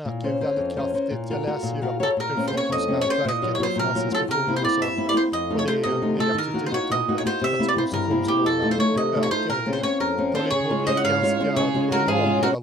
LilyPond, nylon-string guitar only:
\new Staff \with { instrumentName = "Nylon-string guitar" } { \time 6/8 \key bes \minor \tempo 4. = 115 bes,8 <des' bes' c''>8 <des' bes' c''>8 f,8 <des' bes' c''>8 <des' bes' c''>8 | bes,8 <f' ges' bes'>8 <f' ges' bes'>8 bes,8 <f' ges' bes' f''>8 <f' ges' bes' des''>8 | bes,8 <bes c' des'>8 <bes c' des'>8 f,8 <bes c' des'>8 <bes c' des'>8 | bes,8 <ges bes f'>8 <ges bes f'>8 bes,8 <ges bes f'>8 <ges bes f'>8 |
c8 <bes c' e'>8 <bes c' e'>8 g,8 <bes c' e'>8 <bes c' e'>8 | f,8 <a ees' f'>8 <a ees' f'>8 c8 <a ees' f'>8 <a ees' f'>8 | ees8 <bes ees' ges'>8 <bes ees' ges'>8 bes,8 <bes ees' ges'>8 <bes ees' ges'>8 | c8 <bes c' e'>8 <bes c' e'>8 g,8 <bes c' e'>8 <bes c' e'>8 |
f,8 <a ees' f'>8 <a ees' f'>8 c8 <a ees' f'>8 <a ees' f'>8 | bes,8 <bes c' des'>8 <bes c' des'>8 f,8 <bes c' des'>8 <bes c' des'>8 | \key des \major des8 <aes des' f'>8 <aes des' f'>8 aes,8 <aes des' f'>8 <aes des' f'>8 | des8 <aes des' f'>8 <aes des' f'>8 aes,8 <aes des' f'>8 <aes des' f'>8 | }